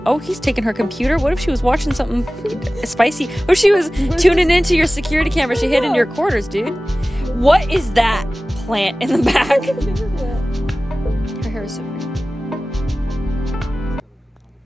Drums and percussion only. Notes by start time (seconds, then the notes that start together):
0.30 shaker
0.44 kick, shaker
0.81 low woodblock
1.03 shaker
1.17 kick, shaker
1.39 shaker
1.76 shaker
1.91 finger snap, kick, shaker
2.27 low woodblock
2.49 shaker
2.64 kick, shaker
3.22 shaker
3.37 kick, shaker
3.95 shaker
4.10 kick, shaker
4.32 shaker
4.69 shaker
4.83 finger snap, kick, shaker
5.05 low woodblock
5.42 shaker
5.56 kick, shaker
6.15 shaker
6.30 kick, shaker
6.66 low woodblock
6.88 shaker
7.03 kick, shaker
7.25 shaker
7.61 shaker
7.76 finger snap, kick, shaker
8.12 low woodblock
8.34 shaker
8.49 kick, shaker
9.07 shaker
9.22 kick, shaker
9.81 shaker
9.96 kick, shaker
10.17 shaker
10.54 shaker
10.69 finger snap, kick, shaker
10.91 low woodblock
11.27 shaker
11.42 kick, shaker
12.00 shaker
12.15 kick, shaker
12.52 low woodblock
12.74 shaker
12.88 kick, shaker
13.10 shaker
13.47 shaker
13.61 finger snap, kick, shaker